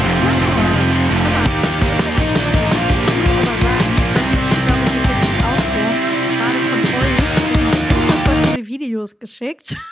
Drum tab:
CC |--------|--------|--------|--------|
HH |--------|o-o-o-o-|o-o-o-o-|o-o-o-o-|
SD |--------|-o-o-o-o|-o-o-o-o|-o-o-o-o|
FT |--------|--------|--------|--------|
BD |--------|o-o-o-o-|o-o-o-o-|o-o-o-o-|

CC |--------|x-x-x-x-|
HH |--------|--------|
SD |------o-|-o-o-o-o|
FT |-------o|--------|
BD |--------|o-o-o-o-|